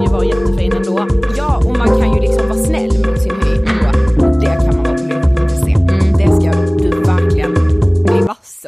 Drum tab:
HH |--o---o---o---o-|--o---o---o---o-|--o---o---o---o-|--o---o---o---o-|
SH |xxxxxxxxxxxxxxxx|xxxxxxxxxxxxxxxx|xxxxxxxxxxxxxxxx|xxxxxxxxxxxxxxxx|
CP |----------------|------------x---|----------------|----------------|
SD |--r--r-r-r---r--|--r----r-rr---r-|--r--r-r-r---r--|--r--r-r-rr---r-|
BD |o---o---o--oo---|o---o---o--oo---|o---o---o--oo---|o---o---o--oo---|